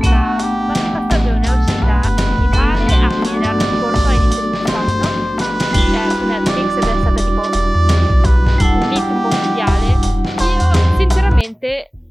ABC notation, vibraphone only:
X:1
M:4/4
L:1/8
Q:"Swing 16ths" 1/4=84
K:Em
V:1 name="Vibraphone"
[A,B,Df]6- [A,B,Df] [A,B,DA] | [F,A,DF]6- [F,A,DF] z | [G,DEF]6- [G,DEF] z | [G,DEf]6- [G,DEf] z |]